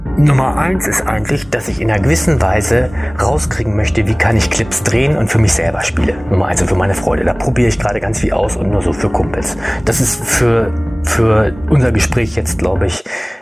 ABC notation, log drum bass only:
X:1
M:4/4
L:1/16
Q:"Swing 16ths" 1/4=111
K:Eblyd
V:1 name="Log drum bass" clef=bass
B,,,3 B,,,2 _A,,,2 B,,, A,,,3 B,,,3 E,,2 | E,,3 E,,2 D,,2 E,, D,,3 D,, D,,2 E,, D,, | F,,3 F,,2 C,,2 D,, C,,3 D,,3 ^F,,2 | G,,,3 G,,,2 F,,,2 B,,, G,,,3 G,,, G,,,2 B,,, G,,, |
B,,,3 B,,,2 _A,,,2 B,,, A,,,3 B,,,3 E,,2 | E,,3 E,,2 D,,2 E,, D,,3 D,, D,,2 E,, D,, |]